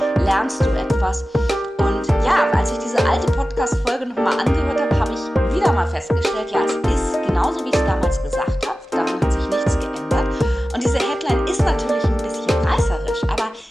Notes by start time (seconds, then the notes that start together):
Already playing: C4 D#4 G4 A#4
0.01 D5
0.16 D2 C4 D#4 G4 A#4, kick
0.31 closed hi-hat
0.60 G1 C4 D#4 G4 A#4 C5, kick
0.90 C2 A#4, kick, closed hi-hat
1.35 C2 A#4, kick
1.49 G4, snare, closed hi-hat
1.79 C4 D#4 G4 A#4, kick
2.08 G1 A#3 D4 G4 A4, kick, closed hi-hat
2.38 D5
2.53 A#1 A#3 D4 G4 A4, kick
2.68 closed hi-hat
2.98 D2 A#3 D4 G4 A4 C5, snare
3.27 G1 A#4, kick, closed hi-hat
3.57 A#4
3.72 G1
3.87 snare, closed hi-hat
4.17 A#3 D4 G4 A4
4.32 snare
4.46 D#2 A#3 D#4 G4 A#4, kick, closed hi-hat
4.76 D5
4.91 F2 A#3 D#4 G4 A#4, kick
5.06 closed hi-hat
5.35 A#1 A#3 D#4 G4 A#4 C5, kick
5.65 D#2 A#4, closed hi-hat
6.10 D#2 A#4
6.25 G4, cross-stick, snare, closed hi-hat
6.54 A#3 D#4 G4 A#4
6.69 snare
6.84 F1 C4 D#4 F4 A4, kick, closed hi-hat
7.14 D#5, closed hi-hat
7.28 A1 C4 D#4 F4 A4, kick
7.44 closed hi-hat
7.59 closed hi-hat
7.73 C2 C4 D#4 F4 A4 D5, snare, closed hi-hat
7.88 kick
8.03 F1 C5, kick, closed hi-hat
8.33 C5, closed hi-hat
8.48 F1
8.62 snare, closed hi-hat
8.92 C4 D#4 F4 A4, closed hi-hat
9.07 snare
9.22 C2 C4 D#4 G4 A#4, kick, closed hi-hat
9.52 D5, closed hi-hat
9.66 D2 C4 D#4 G4 A#4, kick
9.82 closed hi-hat
9.96 closed hi-hat
10.11 G1 C4 D#4 G4 A#4 C5, closed hi-hat
10.41 C2 A#4, kick, closed hi-hat
10.70 closed hi-hat
10.85 C2 A#4
11.00 G4, snare, closed hi-hat
11.29 C4 D#4 G4 A#4, kick, closed hi-hat
11.59 G1 A#3 D4 G4 A4, kick, closed hi-hat
11.89 D5, closed hi-hat
12.04 A#1 A#3 D4 G4 A4, kick
12.19 closed hi-hat
12.34 closed hi-hat
12.48 D2 A#3 D4 G4 A4 C5, snare, closed hi-hat
12.63 kick
12.78 G1 A#4, kick, closed hi-hat
13.08 A#4, closed hi-hat
13.23 G1
13.38 snare, closed hi-hat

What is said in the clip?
lernst du etwas. Und ja, als ich diese alte Podcast-Folge nochmal angehört habe, habe ich wieder mal festgestellt, ja, es ist genauso, wie ich es damals gesagt habe. Daran hat sich nichts geändert. Und diese Headline ist natürlich ein bisschen reißerisch, aber